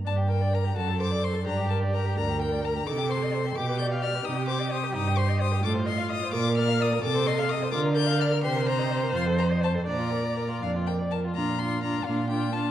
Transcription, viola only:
\new Staff \with { instrumentName = "Viola" } { \time 6/8 \key g \minor \tempo 4. = 85 r4. a'4. | g'4. bes'4. | a'4. g'4.~ | g'2. |
\key bes \major f'4. bes'4. | a'4. bes'4. | c''2. | d''2~ d''16 r8. |
d'8 d'8 d'8 d'8 d'8 d'8 | }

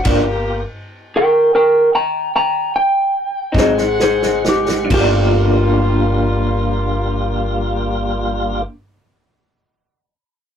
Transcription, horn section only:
\new Staff \with { instrumentName = "Horn section" } { \time 12/8 \key g \minor \tempo 4. = 42 <bes g'>4 r2. r8 <aes c' ges''>4. | <g bes f'>1. | }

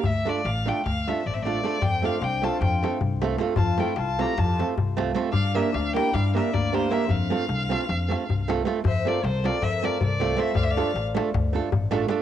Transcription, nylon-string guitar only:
\new Staff \with { instrumentName = "Nylon-string guitar" } { \time 9/8 \key f \major \tempo 4. = 103 r8 <a d' f' a'>8 r8 <a d' f' a'>8 r8 <a d' f' a'>8 r8 <a d' f' a'>8 <a d' f' a'>8 | r8 <a c' f' a'>8 r8 <a c' f' a'>8 r8 <a c' f' a'>8 r8 <a c' f' a'>8 <a c' f' a'>8 | r8 <a c' f' a'>8 r8 <a c' f' a'>8 r8 <a c' f' a'>8 r8 <a c' f' a'>8 <a c' f' a'>8 | r8 <bes d' g' bes'>8 r8 <bes d' g' bes'>8 r8 <bes d' g' bes'>8 r8 <bes d' g' bes'>8 <bes d' g' bes'>8 |
r8 <a c' f' a'>8 r8 <a c' f' a'>8 r8 <a c' f' a'>8 r8 <a c' f' a'>8 <a c' f' a'>8 | r8 <a c' f' a'>8 r8 <a c' f' a'>8 r8 <a c' f' a'>8 r8 <a c' f' a'>8 <a c' f' a'>8 | r8 <a d' f' a'>8 r8 <a d' f' a'>8 r8 <a d' f' a'>8 r8 <a d' f' a'>8 <a d' f' a'>8 | }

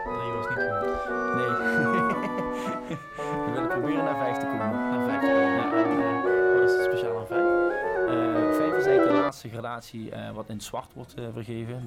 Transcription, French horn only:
\new Staff \with { instrumentName = "French horn" } { \time 2/4 \key b \minor \tempo 4 = 117 b8 b8 b8 b8 | b4 ais4 | b4. r8 | d'8. e'16 fis'16 d'16 cis'8~ |
cis'8. a16 b8. cis'16 | cis'8. d'16 e'16 d'16 cis'8 | fis'4. r8 | eis'8. gis'16 a'16 fis'16 e'8 |
dis'8. fis'16 g'16 e'16 d'8 | }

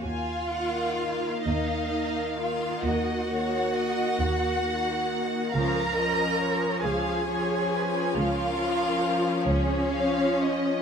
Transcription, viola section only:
\new Staff \with { instrumentName = "Viola section" } { \clef bass \time 12/8 \key ees \minor \tempo 4. = 45 r8 <ees bes>4. <ees bes>4. <ees bes>4. <ees bes>4 | <f des'>8 <f des'>4. <f des'>4. <f des'>4. <f des'>4 | }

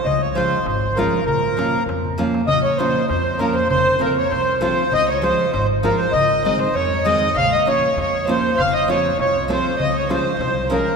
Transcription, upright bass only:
\new Staff \with { instrumentName = "Upright bass" } { \clef bass \time 2/4 \key bes \minor \tempo 4 = 99 des,4 aes,,4 | bes,,4 f,4 | bes,,4 f,4 | f,,4 c,4 |
des,4 aes,,4 | aes,,4 f,4 | bes,,4 f,4 | f,,4 c,4 |
des,4 c,4 | }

